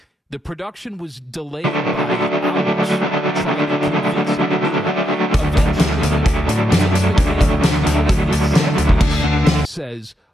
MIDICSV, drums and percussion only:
0, 0, Header, 1, 2, 480
1, 0, Start_track
1, 0, Key_signature, 2, "major"
1, 0, Tempo, 459418
1, 1738, Time_signature, 4, 2, 24, 8
1, 10084, End_track
2, 0, Start_track
2, 0, Title_t, "Drums"
2, 5581, Note_on_c, 9, 36, 81
2, 5582, Note_on_c, 9, 42, 67
2, 5686, Note_off_c, 9, 36, 0
2, 5686, Note_off_c, 9, 42, 0
2, 5820, Note_on_c, 9, 36, 76
2, 5824, Note_on_c, 9, 42, 56
2, 5925, Note_off_c, 9, 36, 0
2, 5929, Note_off_c, 9, 42, 0
2, 6055, Note_on_c, 9, 42, 70
2, 6061, Note_on_c, 9, 38, 93
2, 6159, Note_off_c, 9, 42, 0
2, 6165, Note_off_c, 9, 38, 0
2, 6301, Note_on_c, 9, 42, 58
2, 6406, Note_off_c, 9, 42, 0
2, 6537, Note_on_c, 9, 42, 72
2, 6538, Note_on_c, 9, 36, 96
2, 6642, Note_off_c, 9, 42, 0
2, 6643, Note_off_c, 9, 36, 0
2, 6780, Note_on_c, 9, 42, 53
2, 6884, Note_off_c, 9, 42, 0
2, 7021, Note_on_c, 9, 42, 72
2, 7027, Note_on_c, 9, 38, 92
2, 7125, Note_off_c, 9, 42, 0
2, 7131, Note_off_c, 9, 38, 0
2, 7264, Note_on_c, 9, 42, 57
2, 7368, Note_off_c, 9, 42, 0
2, 7499, Note_on_c, 9, 36, 88
2, 7500, Note_on_c, 9, 42, 66
2, 7603, Note_off_c, 9, 36, 0
2, 7605, Note_off_c, 9, 42, 0
2, 7739, Note_on_c, 9, 36, 75
2, 7744, Note_on_c, 9, 42, 59
2, 7843, Note_off_c, 9, 36, 0
2, 7848, Note_off_c, 9, 42, 0
2, 7975, Note_on_c, 9, 42, 68
2, 7982, Note_on_c, 9, 38, 80
2, 8080, Note_off_c, 9, 42, 0
2, 8086, Note_off_c, 9, 38, 0
2, 8218, Note_on_c, 9, 42, 60
2, 8323, Note_off_c, 9, 42, 0
2, 8456, Note_on_c, 9, 36, 94
2, 8459, Note_on_c, 9, 42, 74
2, 8560, Note_off_c, 9, 36, 0
2, 8564, Note_off_c, 9, 42, 0
2, 8697, Note_on_c, 9, 42, 54
2, 8801, Note_off_c, 9, 42, 0
2, 8935, Note_on_c, 9, 42, 63
2, 8941, Note_on_c, 9, 38, 91
2, 9039, Note_off_c, 9, 42, 0
2, 9046, Note_off_c, 9, 38, 0
2, 9174, Note_on_c, 9, 42, 55
2, 9278, Note_off_c, 9, 42, 0
2, 9291, Note_on_c, 9, 36, 58
2, 9395, Note_off_c, 9, 36, 0
2, 9411, Note_on_c, 9, 36, 92
2, 9411, Note_on_c, 9, 49, 75
2, 9515, Note_off_c, 9, 36, 0
2, 9515, Note_off_c, 9, 49, 0
2, 9887, Note_on_c, 9, 46, 43
2, 9893, Note_on_c, 9, 38, 95
2, 9992, Note_off_c, 9, 46, 0
2, 9998, Note_off_c, 9, 38, 0
2, 10084, End_track
0, 0, End_of_file